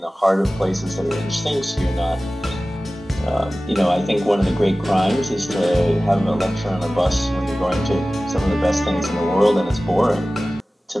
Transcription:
0.45 A1 A2 E3 A3 C#4 E4 A4, kick, closed hi-hat
0.86 A3 C#4 E4 A4, closed hi-hat
1.11 A2 E3 A3 C#4 E4 A4, cross-stick, closed hi-hat
1.52 A3 C#4 E4 A4, closed hi-hat
1.77 B1 A3 C#4 E4 A4, kick, closed hi-hat
2.19 A3 C#4 E4 A4, closed hi-hat
2.43 C#2 A2 E3 A3 C#4 E4 A4, cross-stick, closed hi-hat
2.85 A3 C#4 E4 A4, closed hi-hat
3.10 D2 D3 A3 D4 F#4 A4, kick, closed hi-hat
3.50 D4 F#4 A4, closed hi-hat
3.76 D3 A3 D4 F#4 A4, cross-stick, closed hi-hat
4.16 D4 F#4 A4, closed hi-hat
4.41 A1 A3 D4 F#4 A4, kick, snare
4.83 D4 F#4 A4, snare
4.96 snare
5.08 D3 A3 D4 F#4 A4, snare
5.49 D4 F#4 A4, snare
5.62 snare
5.74 A1 A2 E3 A3 C#4 E4 A4, kick, closed hi-hat
6.15 A3 C#4 E4 A4
6.40 A1 A2 E3 A3 C#4 E4 A4, cross-stick, closed hi-hat
6.79 B3 C#4 E4 A4, closed hi-hat
6.84 A3
7.05 B1 A3 C#4, kick, closed hi-hat
7.09 E4 A4
7.47 A3 C#4 E4 A4, closed hi-hat
7.67 C4 C#4
7.72 C#2 A2 E3 A3 C#4 E4 A4, cross-stick, closed hi-hat
8.13 C#4 E4 A4, closed hi-hat
8.17 A3
8.36 D2 D3 A3 D4, kick, closed hi-hat
8.40 D4 F#4 A4
8.79 D4 F#4 A4
8.98 A3
9.03 D3 A3 B3 D4 F#4 A4, cross-stick, closed hi-hat
9.45 D4 F#4 A4, closed hi-hat
9.69 A1 A3 D4 F#4 A4, kick, closed hi-hat
10.11 D4 F#4 A4, closed hi-hat
10.36 D3 A3 D4 F#4 A4, cross-stick, closed hi-hat

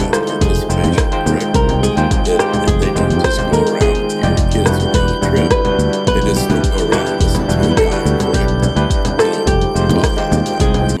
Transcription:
Already playing: D3 G3 E4 A4 G6
0.00 shaker
0.12 G#3 D#4 F4 G4 C5, cross-stick, shaker
0.27 open hi-hat, shaker
0.41 F1 D#3 G#3 G#4 G5, kick, open hi-hat, low conga, shaker
0.56 open hi-hat
0.69 F1 G#3 D#4 F4 C5 G5, shaker
0.84 F2, open hi-hat, low conga, shaker
0.98 kick, cross-stick, open hi-hat, shaker
1.11 G#3 D#4 F4 C5 G5, open hi-hat
1.26 D#2, low conga, shaker
1.40 open hi-hat, shaker
1.53 C2 G#3 D#4 F4 G4 A#4 C5, kick, open hi-hat, shaker
1.69 open hi-hat, low conga
1.83 G#4, shaker
1.96 D#2 G#3 D#4 F4 C5 G5, open hi-hat, shaker
2.11 kick, open hi-hat, low conga, shaker
2.25 open hi-hat, shaker
2.39 G#3 D#4 F4 G4 C5, cross-stick, shaker
2.54 open hi-hat, low conga, shaker
2.67 F1 G#4, kick, open hi-hat, shaker
2.82 G4, open hi-hat
2.95 F1 G#3 D#4 F4 G4 C5, low conga, shaker
3.10 F2, open hi-hat, shaker
3.24 C5, kick, cross-stick, open hi-hat, shaker
3.37 G#3 D#4 F4 G4 C5, open hi-hat, low conga, shaker
3.52 D#2 A#4, shaker
3.67 open hi-hat, shaker
3.80 G#3 D#4 F4 G#4 C5 G5, kick, open hi-hat, low conga, shaker
3.95 open hi-hat
4.10 shaker
4.23 F1 G#3 D#4 F4 D5 G5, open hi-hat, low conga, shaker
4.37 kick, open hi-hat, shaker
4.51 open hi-hat, shaker
4.65 G3 D4 E4 F#4 B4, cross-stick, low conga, shaker
4.80 open hi-hat, shaker
4.93 E1 D3 G3 E4 B4, kick, open hi-hat, shaker
5.08 open hi-hat
5.21 E1 G3 D4 E4 F#4 B4, low conga, shaker
5.36 E2, open hi-hat, shaker
5.50 B4, kick, cross-stick, open hi-hat, shaker
5.64 G3 D4 E4 F#4 B4, open hi-hat, low conga
5.79 D2, shaker
5.93 open hi-hat, shaker
6.06 B1 G3 D4 E4 F#4 B4, kick, open hi-hat, low conga, shaker
6.21 open hi-hat
6.36 G4, shaker
6.49 D2 G3 D4 E4 G4 B4, open hi-hat, low conga, shaker
6.64 kick, open hi-hat, shaker
6.78 open hi-hat, shaker
6.92 G3 D4 E4 G4 B4, cross-stick, low conga, shaker
7.07 open hi-hat, shaker
7.20 E1, kick, open hi-hat, shaker
7.35 open hi-hat, low conga
7.48 E1 G3 D4 E4 F#4 B4, shaker
7.63 E2, open hi-hat, shaker
7.71 B4
7.77 A4, kick, cross-stick, open hi-hat, low conga, shaker
7.90 G3 D4 E4 F#4 B4, open hi-hat, shaker
8.05 D2, shaker
8.20 open hi-hat, low conga, shaker
8.33 B1 G3 D4 E4 G4 B4, kick, open hi-hat, shaker
8.48 open hi-hat
8.62 low conga, shaker
8.75 D2 G3 D4 E4 G4 B4, open hi-hat, shaker
8.90 kick, open hi-hat, shaker
9.05 open hi-hat, low conga, shaker
9.18 G#3 D#4 F4 G4 A4 C5, cross-stick, shaker
9.33 open hi-hat, shaker
9.47 F1 D#3 G#3 G4 G5, kick, open hi-hat, low conga, shaker
9.61 open hi-hat
9.74 F1 G#3 D#4 F4 G4 C5, shaker
9.89 F2, open hi-hat, low conga, shaker
10.03 kick, cross-stick, open hi-hat, shaker
10.17 G#3 D#4 F4 G4 C5, open hi-hat
10.32 D#2, low conga, shaker
10.46 open hi-hat, shaker
10.59 C2 G#3 D#4 F4 G#4 C5 G5, kick, open hi-hat, shaker
10.74 open hi-hat, low conga
10.89 shaker

